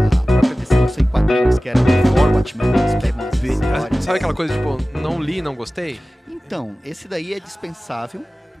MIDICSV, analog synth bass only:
0, 0, Header, 1, 2, 480
1, 0, Start_track
1, 0, Tempo, 583090
1, 1781, Time_signature, 4, 2, 24, 8
1, 6640, End_track
2, 0, Start_track
2, 0, Title_t, "Analog synth bass"
2, 0, Program_c, 0, 38
2, 235, Note_on_c, 0, 35, 85
2, 327, Note_off_c, 0, 35, 0
2, 473, Note_on_c, 0, 35, 53
2, 516, Note_off_c, 0, 35, 0
2, 584, Note_on_c, 0, 35, 87
2, 699, Note_off_c, 0, 35, 0
2, 954, Note_on_c, 0, 32, 105
2, 1046, Note_off_c, 0, 32, 0
2, 1195, Note_on_c, 0, 35, 87
2, 1287, Note_off_c, 0, 35, 0
2, 1435, Note_on_c, 0, 35, 96
2, 1527, Note_off_c, 0, 35, 0
2, 1540, Note_on_c, 0, 30, 103
2, 1657, Note_off_c, 0, 30, 0
2, 1675, Note_on_c, 0, 31, 93
2, 1767, Note_off_c, 0, 31, 0
2, 1783, Note_on_c, 0, 32, 119
2, 1990, Note_off_c, 0, 32, 0
2, 2155, Note_on_c, 0, 35, 87
2, 2247, Note_off_c, 0, 35, 0
2, 2259, Note_on_c, 0, 32, 94
2, 2468, Note_off_c, 0, 32, 0
2, 2741, Note_on_c, 0, 32, 45
2, 2795, Note_off_c, 0, 32, 0
2, 2872, Note_on_c, 0, 32, 90
2, 3081, Note_off_c, 0, 32, 0
2, 3217, Note_on_c, 0, 30, 95
2, 3335, Note_off_c, 0, 30, 0
2, 3461, Note_on_c, 0, 31, 90
2, 3577, Note_off_c, 0, 31, 0
2, 3699, Note_on_c, 0, 32, 110
2, 3907, Note_off_c, 0, 32, 0
2, 4073, Note_on_c, 0, 39, 85
2, 4165, Note_off_c, 0, 39, 0
2, 4179, Note_on_c, 0, 37, 95
2, 4387, Note_off_c, 0, 37, 0
2, 4664, Note_on_c, 0, 39, 47
2, 4717, Note_off_c, 0, 39, 0
2, 4793, Note_on_c, 0, 39, 101
2, 5001, Note_off_c, 0, 39, 0
2, 5137, Note_on_c, 0, 32, 96
2, 5255, Note_off_c, 0, 32, 0
2, 5378, Note_on_c, 0, 31, 93
2, 5495, Note_off_c, 0, 31, 0
2, 6640, End_track
0, 0, End_of_file